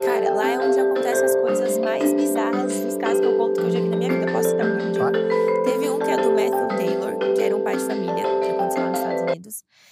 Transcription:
Already playing: kalimba G4 C5 D5 A5
0.07 marimba A4, kalimba E5, maracas
0.26 kalimba G5 A5
0.42 kalimba C4 E5, marimba G4, maracas
0.60 marimba G4, kalimba E5 F5, maracas
0.78 marimba G4, kalimba D5
0.96 marimba A4, kalimba C5 E5, maracas
1.12 marimba G4, kalimba C5 D5
1.31 kalimba D5
1.47 kalimba G3 C5, marimba D4, maracas
1.65 kalimba G3, maracas
1.83 kalimba A4 E5
2.00 kalimba D4 G4 B4, maracas
2.18 kalimba B4, maracas
2.35 kalimba D5 E5
2.53 kalimba G3 B4, maracas
2.70 kalimba B4, maracas
2.88 kalimba A4
3.05 kalimba G4 B4, maracas
3.23 kalimba G4 A4, maracas
3.40 kalimba A4
3.58 kalimba F3 G4, maracas
3.75 kalimba F3, maracas
3.93 kalimba G4 D5
4.09 kalimba C4 F4 A4, marimba C5, maracas
4.27 marimba A4, kalimba A4, maracas
4.45 kalimba C5 D5
4.61 kalimba A3 A4, marimba G4, maracas
4.79 kalimba A3 D5, maracas
4.96 marimba G4, kalimba B4
5.14 kalimba A4 C5, marimba A4, maracas
5.30 kalimba A4 B5, marimba B4, maracas
5.48 marimba C5, kalimba B5
5.66 kalimba C4 A4, maracas
5.83 kalimba C4, maracas
6.00 marimba G4, kalimba D5 A5
6.17 kalimba G4 C5 E5, marimba A4, maracas
6.35 kalimba E5
6.52 marimba G4, kalimba G5 A5
6.69 kalimba G3 E5, marimba B4, maracas
6.86 kalimba G3 C4, maracas
7.04 kalimba A4
7.21 kalimba G4 B4, maracas
7.38 kalimba G4 A4, maracas
7.56 kalimba A4
7.73 kalimba C4 G4, maracas
7.90 kalimba C4, maracas
8.08 kalimba D5 A5
8.24 kalimba G4 C5 E5, maracas
8.42 marimba D5, kalimba E5, maracas
8.59 kalimba G5 A5
8.76 kalimba C4 E5, marimba C5, maracas
8.94 kalimba E5 F5, maracas
9.10 marimba B4, kalimba D5
9.27 marimba C5, kalimba C5 E5, maracas

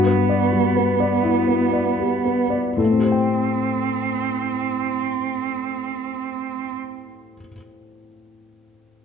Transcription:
Already playing: grand piano G2 F#4, cello B3
0.06 grand piano B3
0.29 grand piano D5
0.52 grand piano G3
0.76 grand piano B3
1.00 grand piano D5
1.23 grand piano E4
1.47 grand piano B3
1.73 grand piano D5
2.00 grand piano G4
2.25 grand piano B3
2.50 grand piano D5
2.77 grand piano A2 A4, cello C4
2.84 grand piano A3
2.92 grand piano C4
2.99 grand piano G4
3.05 grand piano C5
3.12 grand piano G5

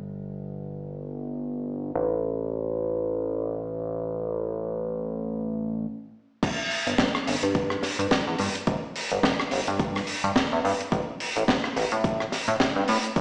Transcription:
Already playing: analog synth bass G1
1.95 analog synth bass A1
6.43 analog synth bass G1, kick, closed hi-hat, crash
6.71 open hi-hat
6.87 analog synth bass G1, closed hi-hat
6.98 analog synth bass G1, kick, snare, closed hi-hat
7.15 cross-stick
7.27 analog synth bass G1, open hi-hat
7.43 analog synth bass G2, closed hi-hat
7.55 kick, closed hi-hat
7.70 cross-stick
7.83 snare, open hi-hat
7.99 analog synth bass G2, closed hi-hat
8.11 kick, snare, closed hi-hat
8.27 analog synth bass E2
8.38 analog synth bass G2, open hi-hat
8.55 closed hi-hat
8.67 analog synth bass G1, kick, closed hi-hat
8.96 open hi-hat
9.11 analog synth bass G1, closed hi-hat
9.23 analog synth bass G1, kick, snare, closed hi-hat
9.40 cross-stick
9.51 analog synth bass G1, open hi-hat
9.67 analog synth bass G2, closed hi-hat
9.79 kick, closed hi-hat
9.95 cross-stick, open hi-hat
10.07 open hi-hat
10.24 analog synth bass G2, closed hi-hat
10.36 kick, snare, closed hi-hat
10.52 analog synth bass E2
10.65 analog synth bass G2, open hi-hat
10.81 closed hi-hat
10.92 analog synth bass A1, kick, closed hi-hat
11.20 open hi-hat
11.36 analog synth bass A1, closed hi-hat
11.48 analog synth bass A1, kick, snare, closed hi-hat
11.64 cross-stick
11.76 analog synth bass A1, open hi-hat
11.92 analog synth bass A2, closed hi-hat
12.04 kick, closed hi-hat
12.20 cross-stick
12.32 snare, open hi-hat
12.48 analog synth bass A2, closed hi-hat
12.60 kick, snare, closed hi-hat
12.76 analog synth bass G2
12.88 analog synth bass A2, open hi-hat
13.04 closed hi-hat
13.16 analog synth bass A1, kick, closed hi-hat

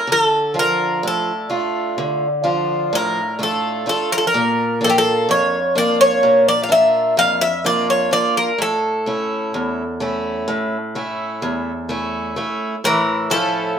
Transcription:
0.07 steel-string acoustic guitar D3
0.12 bouzouki A4
0.54 steel-string acoustic guitar F3 D4 F4
0.59 bouzouki A#4
1.03 steel-string acoustic guitar A2
1.07 bouzouki A4
1.50 steel-string acoustic guitar A3 D4 F4
1.98 steel-string acoustic guitar D3
2.44 steel-string acoustic guitar F3 D4 F4
2.93 steel-string acoustic guitar A2, bouzouki A#4
3.39 steel-string acoustic guitar A3 D4 F4
3.43 bouzouki A4
3.86 steel-string acoustic guitar A3 D4 F4, bouzouki A4
4.12 bouzouki A#4
4.18 bouzouki A4
4.27 bouzouki A#4
4.34 steel-string acoustic guitar A#2
4.81 steel-string acoustic guitar A#3 D4 F4, bouzouki A4
4.90 bouzouki G4
4.98 bouzouki A4
5.29 steel-string acoustic guitar F2, bouzouki C#5
5.75 steel-string acoustic guitar A#3 D4 F4, bouzouki D5
6.01 bouzouki C#5
6.23 steel-string acoustic guitar A#2
6.48 bouzouki D5
6.63 bouzouki F5
6.69 steel-string acoustic guitar A#3 D4 F4, bouzouki E5
7.17 steel-string acoustic guitar F2, bouzouki F5
7.41 bouzouki E5
7.64 steel-string acoustic guitar A#3 D4 F4, bouzouki D5
7.90 bouzouki C#5
8.11 steel-string acoustic guitar A#3 D4 F4, bouzouki D5
8.37 bouzouki A#4
8.58 steel-string acoustic guitar A2, bouzouki A4
9.06 steel-string acoustic guitar A3 C#4 E4
9.54 steel-string acoustic guitar E2
10.00 steel-string acoustic guitar A3 C#4 E4
10.48 steel-string acoustic guitar A2
10.95 steel-string acoustic guitar A3 C#4 E4
11.42 steel-string acoustic guitar E2
11.89 steel-string acoustic guitar A3 C#4 E4
12.36 steel-string acoustic guitar A3 C#4 E4
12.84 steel-string acoustic guitar A2, bouzouki E3 A#4
13.30 bouzouki F3 A4, steel-string acoustic guitar A3 C#4 E4

